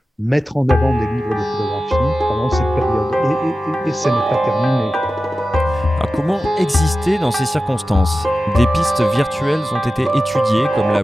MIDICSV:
0, 0, Header, 1, 4, 480
1, 0, Start_track
1, 0, Tempo, 603015
1, 558, Time_signature, 5, 2, 24, 8
1, 8743, End_track
2, 0, Start_track
2, 0, Title_t, "Santur"
2, 0, Program_c, 0, 15
2, 551, Note_on_c, 0, 68, 87
2, 1520, Note_on_c, 0, 72, 84
2, 1751, Note_off_c, 0, 68, 0
2, 1754, Note_on_c, 0, 68, 71
2, 2008, Note_on_c, 0, 66, 75
2, 2240, Note_on_c, 0, 67, 67
2, 2288, Note_off_c, 0, 66, 0
2, 2288, Note_off_c, 0, 68, 0
2, 2488, Note_off_c, 0, 72, 0
2, 2491, Note_on_c, 0, 72, 73
2, 3199, Note_on_c, 0, 87, 36
2, 3219, Note_on_c, 0, 74, 88
2, 3233, Note_on_c, 0, 86, 37
2, 3255, Note_on_c, 0, 84, 45
2, 3280, Note_on_c, 0, 83, 47
2, 3310, Note_on_c, 0, 80, 48
2, 3327, Note_off_c, 0, 72, 0
2, 3343, Note_on_c, 0, 79, 53
2, 3357, Note_off_c, 0, 67, 0
2, 3366, Note_on_c, 0, 78, 52
2, 3392, Note_on_c, 0, 75, 58
2, 3413, Note_off_c, 0, 74, 0
2, 3416, Note_on_c, 0, 74, 55
2, 3440, Note_off_c, 0, 86, 0
2, 3453, Note_on_c, 0, 72, 82
2, 3464, Note_off_c, 0, 87, 0
2, 3501, Note_off_c, 0, 83, 0
2, 3935, Note_on_c, 0, 71, 79
2, 3983, Note_off_c, 0, 72, 0
2, 3983, Note_off_c, 0, 84, 0
2, 4000, Note_off_c, 0, 71, 0
2, 4004, Note_on_c, 0, 71, 55
2, 4048, Note_off_c, 0, 71, 0
2, 4051, Note_on_c, 0, 71, 60
2, 4115, Note_off_c, 0, 71, 0
2, 4118, Note_on_c, 0, 71, 56
2, 4167, Note_off_c, 0, 71, 0
2, 4171, Note_on_c, 0, 71, 65
2, 4233, Note_off_c, 0, 71, 0
2, 4236, Note_on_c, 0, 71, 52
2, 4278, Note_off_c, 0, 71, 0
2, 4281, Note_on_c, 0, 71, 65
2, 4411, Note_on_c, 0, 72, 85
2, 4459, Note_off_c, 0, 71, 0
2, 4895, Note_off_c, 0, 80, 0
2, 4991, Note_off_c, 0, 79, 0
2, 5080, Note_off_c, 0, 78, 0
2, 5133, Note_on_c, 0, 68, 70
2, 5276, Note_off_c, 0, 75, 0
2, 5375, Note_off_c, 0, 74, 0
2, 5378, Note_off_c, 0, 68, 0
2, 5381, Note_on_c, 0, 68, 64
2, 6513, Note_off_c, 0, 72, 0
2, 6564, Note_on_c, 0, 72, 85
2, 6805, Note_on_c, 0, 74, 88
2, 7168, Note_off_c, 0, 72, 0
2, 7171, Note_on_c, 0, 72, 84
2, 7784, Note_off_c, 0, 68, 0
2, 8004, Note_off_c, 0, 74, 0
2, 8007, Note_on_c, 0, 74, 85
2, 8236, Note_off_c, 0, 72, 0
2, 8239, Note_on_c, 0, 72, 83
2, 8456, Note_on_c, 0, 86, 36
2, 8487, Note_on_c, 0, 84, 40
2, 8520, Note_on_c, 0, 83, 39
2, 8537, Note_on_c, 0, 80, 43
2, 8558, Note_on_c, 0, 79, 47
2, 8582, Note_on_c, 0, 78, 42
2, 8625, Note_on_c, 0, 75, 47
2, 8650, Note_off_c, 0, 74, 0
2, 8653, Note_on_c, 0, 74, 46
2, 8673, Note_off_c, 0, 72, 0
2, 8673, Note_off_c, 0, 86, 0
2, 8677, Note_on_c, 0, 72, 52
2, 8713, Note_on_c, 0, 71, 75
2, 8724, Note_off_c, 0, 83, 0
2, 8743, Note_off_c, 0, 71, 0
2, 8743, Note_off_c, 0, 72, 0
2, 8743, Note_off_c, 0, 74, 0
2, 8743, Note_off_c, 0, 75, 0
2, 8743, Note_off_c, 0, 78, 0
2, 8743, Note_off_c, 0, 79, 0
2, 8743, Note_off_c, 0, 80, 0
2, 8743, Note_off_c, 0, 84, 0
2, 8743, End_track
3, 0, Start_track
3, 0, Title_t, "Tanpura"
3, 0, Program_c, 1, 104
3, 559, Note_on_c, 1, 50, 53
3, 1062, Note_on_c, 1, 55, 54
3, 1540, Note_off_c, 1, 55, 0
3, 1540, Note_on_c, 1, 55, 53
3, 2039, Note_on_c, 1, 43, 53
3, 2520, Note_off_c, 1, 50, 0
3, 2523, Note_on_c, 1, 50, 53
3, 3027, Note_off_c, 1, 55, 0
3, 3027, Note_on_c, 1, 55, 50
3, 3521, Note_off_c, 1, 55, 0
3, 3521, Note_on_c, 1, 55, 50
3, 4004, Note_off_c, 1, 43, 0
3, 4007, Note_on_c, 1, 43, 53
3, 4496, Note_off_c, 1, 50, 0
3, 4499, Note_on_c, 1, 50, 50
3, 4999, Note_off_c, 1, 55, 0
3, 4999, Note_on_c, 1, 55, 51
3, 5482, Note_off_c, 1, 55, 0
3, 5482, Note_on_c, 1, 55, 53
3, 5980, Note_off_c, 1, 43, 0
3, 5984, Note_on_c, 1, 43, 51
3, 6462, Note_off_c, 1, 50, 0
3, 6466, Note_on_c, 1, 50, 55
3, 6956, Note_off_c, 1, 55, 0
3, 6956, Note_on_c, 1, 55, 52
3, 7425, Note_off_c, 1, 55, 0
3, 7425, Note_on_c, 1, 55, 52
3, 7930, Note_off_c, 1, 43, 0
3, 7933, Note_on_c, 1, 43, 51
3, 8403, Note_off_c, 1, 50, 0
3, 8406, Note_on_c, 1, 50, 53
3, 8743, Note_off_c, 1, 43, 0
3, 8743, Note_off_c, 1, 50, 0
3, 8743, Note_off_c, 1, 55, 0
3, 8743, End_track
4, 0, Start_track
4, 0, Title_t, "Tabla"
4, 562, Note_on_c, 9, 60, 84
4, 562, Note_on_c, 9, 64, 81
4, 641, Note_off_c, 9, 60, 0
4, 641, Note_off_c, 9, 64, 0
4, 1047, Note_on_c, 9, 60, 66
4, 1126, Note_off_c, 9, 60, 0
4, 1528, Note_on_c, 9, 63, 74
4, 1528, Note_on_c, 9, 64, 59
4, 1607, Note_off_c, 9, 63, 0
4, 1607, Note_off_c, 9, 64, 0
4, 2006, Note_on_c, 9, 63, 70
4, 2006, Note_on_c, 9, 64, 64
4, 2086, Note_off_c, 9, 63, 0
4, 2086, Note_off_c, 9, 64, 0
4, 2489, Note_on_c, 9, 60, 72
4, 2568, Note_off_c, 9, 60, 0
4, 2975, Note_on_c, 9, 60, 69
4, 3055, Note_off_c, 9, 60, 0
4, 3448, Note_on_c, 9, 63, 66
4, 3528, Note_off_c, 9, 63, 0
4, 3690, Note_on_c, 9, 60, 55
4, 3770, Note_off_c, 9, 60, 0
4, 3929, Note_on_c, 9, 60, 68
4, 4009, Note_off_c, 9, 60, 0
4, 4407, Note_on_c, 9, 60, 71
4, 4407, Note_on_c, 9, 64, 65
4, 4487, Note_off_c, 9, 60, 0
4, 4487, Note_off_c, 9, 64, 0
4, 4647, Note_on_c, 9, 64, 52
4, 4727, Note_off_c, 9, 64, 0
4, 4886, Note_on_c, 9, 62, 75
4, 4965, Note_off_c, 9, 62, 0
4, 5009, Note_on_c, 9, 62, 50
4, 5089, Note_off_c, 9, 62, 0
4, 5125, Note_on_c, 9, 37, 58
4, 5205, Note_off_c, 9, 37, 0
4, 5251, Note_on_c, 9, 62, 50
4, 5331, Note_off_c, 9, 62, 0
4, 5368, Note_on_c, 9, 60, 85
4, 5368, Note_on_c, 9, 64, 80
4, 5448, Note_off_c, 9, 60, 0
4, 5448, Note_off_c, 9, 64, 0
4, 5845, Note_on_c, 9, 60, 72
4, 5924, Note_off_c, 9, 60, 0
4, 6327, Note_on_c, 9, 63, 70
4, 6327, Note_on_c, 9, 64, 65
4, 6406, Note_off_c, 9, 63, 0
4, 6406, Note_off_c, 9, 64, 0
4, 6803, Note_on_c, 9, 63, 73
4, 6803, Note_on_c, 9, 64, 60
4, 6883, Note_off_c, 9, 63, 0
4, 6883, Note_off_c, 9, 64, 0
4, 7048, Note_on_c, 9, 60, 55
4, 7128, Note_off_c, 9, 60, 0
4, 7287, Note_on_c, 9, 60, 68
4, 7367, Note_off_c, 9, 60, 0
4, 7764, Note_on_c, 9, 60, 74
4, 7843, Note_off_c, 9, 60, 0
4, 8238, Note_on_c, 9, 63, 69
4, 8317, Note_off_c, 9, 63, 0
4, 8478, Note_on_c, 9, 60, 55
4, 8558, Note_off_c, 9, 60, 0
4, 8719, Note_on_c, 9, 62, 72
4, 8743, Note_off_c, 9, 62, 0
4, 8743, End_track
0, 0, End_of_file